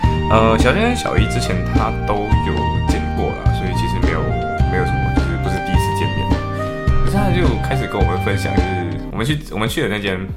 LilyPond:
<<
  \new Staff \with { instrumentName = "Accordion" } { \time 4/4 \key c \minor \tempo 4 = 105 bes''4 g''4 f''8 ees''8 g''8 g''8 | bes''4 g''4 g''8 bes''8 ees''8 f''8 | g''4 f''8 g''8 bes''4 d''8 ees''8~ | ees''8 g''4 f''8 g''4. r8 | }
  \new Staff \with { instrumentName = "Twelve-string acoustic guitar" } { \time 4/4 \key c \minor <ees bes ees' g'>8 <bes ees' g'>8 <ees bes ees' g'>8 <bes ees' g'>8 <ees bes ees' g'>8 <bes ees' g'>8 <ees bes ees' g'>4 | <ees bes ees' g'>8 <bes ees' g'>8 <ees bes ees' g'>8 <bes ees' g'>8 <ees bes ees' g'>8 <bes ees' g'>8 <ees bes ees' g'>4 | <c ees c' d' g'>8 <c' d' g'>8 <c ees c' d' g'>8 <c' d' g'>8 <ees c' d' g'>8 <c' d' g'>8 <c ees c' d' g'>4 | <c ees c' d' g'>8 <c' d' g'>8 <c ees c' d' g'>8 <c' d' g'>8 <ees c' d' g'>8 <c' d' g'>8 <c ees c' d' g'>4 | }
  \new Staff \with { instrumentName = "Fingered electric bass" } { \clef bass \time 4/4 \key c \minor ees,2 bes,,2 | ees,2 bes,,2 | c,2 g,2 | c,2 g,2 | }
  \new DrumStaff \with { instrumentName = "Drums" } \drummode { \time 4/4 <bd tomfh>8 tomfh16 tomfh16 <bd sn>4 <bd tomfh>8 tomfh8 <bd sn>4 | <bd tomfh>8 tomfh16 tomfh16 <bd sn>4 <bd tomfh>8 tomfh8 <bd sn>4 | <bd tomfh>8 tomfh16 tomfh16 <bd sn>4 <bd tomfh>8 tomfh8 <bd sn>4 | <bd tomfh>8 tomfh16 tomfh16 <bd sn>4 <bd tomfh>8 tomfh8 <bd sn>4 | }
>>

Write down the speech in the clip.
呃，小千跟小一之前他都有见过啦，所以其实没有没有什么，就是不是第一次见面了。可是他就开始跟我们分享，就是我们去我们去的那间